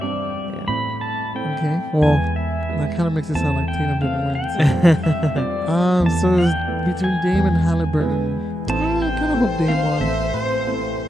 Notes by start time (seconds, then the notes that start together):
Already playing: G1 G2 G3 C4 D4 C5
0.01 G3 C4 D4 C5 D5
0.68 A1 A2 A3 C4 E4 C5 B5
1.01 A5
1.35 A3 C4 E4 C5 G5
2.01 E2 E3 G#3 B3 E4 B4 G#5
2.36 E5
2.69 G#3 B3 E4 B4
3.35 E2 E3 A3 C4 E4 C5 A5
3.68 G5
4.02 A3 C4 C5 F5
4.35 G5
4.67 F1 F2 G3 C4 F4 C5
5.04 E5
5.35 G3 C4 F4 C5 D5
6.00 E2 E3 A3 B3 E4 B4
6.06 A5
6.38 G5
6.67 A3 B3 E4 B4
7.04 G#5
7.33 E2 E3 G#3 B3 E4 B4
8.00 G#3 B3 E4 B4
8.66 A1 A2 C3 E3 A3 C4 E4 C5 A5
9.02 G5
9.34 A3 C4 E4 C5
9.68 A3 C4 E4 C5 F5
10.00 A1 A3 C4 E4 A4 E5
10.34 A2 C5
10.67 A3 C4 E4 C5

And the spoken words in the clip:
Yeah. Okay. Well, that kind of makes it sound like Tatum didn't win. So. um. So between Dame and Halliburton. Uh, I kind of hope Dame won.